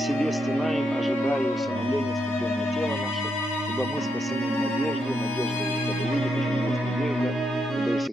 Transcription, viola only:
0.00 0.12 D#4 soft
0.11 1.71 C#4 soft
1.72 2.89 B3 soft
2.88 3.99 D#4 soft
3.97 5.02 C#4 soft
5.02 5.58 B3 soft
5.56 6.14 D#4 soft
6.12 6.68 C#4 soft
6.67 7.20 B3 soft
7.19 7.72 D#4 soft
7.73 8.08 C#4 soft

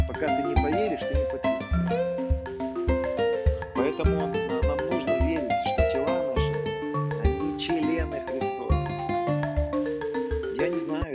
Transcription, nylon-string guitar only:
0.00 0.27 E5 medium
0.28 0.56 F5 medium
0.56 0.72 G5 loud
0.73 0.85 F5 loud
0.85 1.02 E5 medium
1.01 1.15 D5 medium
1.15 1.44 C5 medium
1.44 1.60 E5 medium
1.60 1.87 D5 medium
1.90 2.44 C5 medium
2.88 3.18 C5 medium
3.18 3.35 A#4 medium
3.35 3.76 A4 medium
3.77 3.92 G4 medium
3.92 4.05 F4 medium
4.06 4.35 G4 medium
4.34 4.49 A4 medium
4.50 4.62 A#4 medium
4.63 4.93 C5 medium
4.91 5.07 D5 medium
5.07 5.50 E5 loud
5.50 5.65 F5 medium
5.66 5.78 G5 medium
5.78 6.07 A#4 medium
5.78 6.32 E5 medium
6.07 6.36 C5 loud
6.36 6.64 A4 loud
6.66 7.20 A4 medium
7.25 7.82 G4 medium
7.82 8.41 F4 medium
8.41 8.71 G4 medium
8.71 8.88 F4 medium
8.89 9.08 F4 medium
9.09 9.28 F4 medium
9.28 9.82 D4 medium

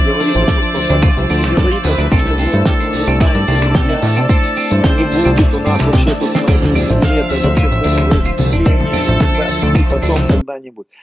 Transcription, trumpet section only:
0.00 1.55 D5 loud
1.56 1.82 D5 loud
1.83 2.11 B4 medium
2.09 2.61 A4 loud
2.64 3.16 A4 medium
3.20 3.75 D5 loud
3.74 4.28 A4 medium
4.29 4.80 A4 loud
4.84 5.39 C5 medium
7.02 7.28 F5 loud
7.29 7.54 E5 loud
7.56 8.34 E5 loud
8.66 10.26 A4 loud

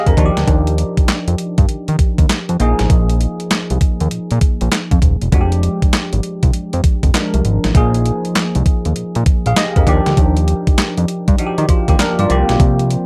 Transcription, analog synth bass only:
0.07 0.15 F2 loud
0.17 0.32 D#2 loud
0.37 0.45 D2 medium
0.48 0.84 D#2 loud
1.28 1.36 F2 medium
1.58 1.66 G2 medium
1.69 1.77 D#3 soft
1.89 1.96 D#3 loud
2.19 2.27 D#2 medium
2.49 2.57 F2 medium
2.60 2.74 A#1 loud
2.80 2.87 A1 medium
2.90 3.27 A#1 loud
3.71 3.78 C2 loud
4.01 4.09 D#2 medium
4.12 4.19 A#2 soft
4.31 4.39 A#2 loud
4.61 4.69 A#1 loud
4.92 4.99 F2 medium
5.02 5.16 D#1 medium
5.22 5.30 E1 loud
5.33 5.69 F1 loud
6.13 6.21 G#1 medium
6.43 6.51 C2 medium
6.54 6.62 F2 soft
6.73 6.81 F2 loud
7.03 7.11 F1 medium
7.34 7.42 C2 medium
7.45 7.59 G#1 medium
7.65 7.72 A1 medium
7.75 8.12 A#1 medium
8.56 8.63 C2 loud
8.86 8.94 D#2 medium
8.97 9.04 A#2 medium
9.16 9.24 A#2 medium
9.46 9.54 A#1 loud
9.76 9.84 F2 loud
9.87 10.01 D#2 loud
10.07 10.15 D2 medium
10.17 10.54 D#2 loud
10.98 11.06 F2 medium
11.28 11.36 G2 medium
11.39 11.46 D#3 soft
11.58 11.66 D#3 loud
11.88 11.96 D#2 medium
12.19 12.27 G2 loud
12.30 12.44 C2 loud
12.49 12.57 B1 medium
12.60 12.97 C2 loud

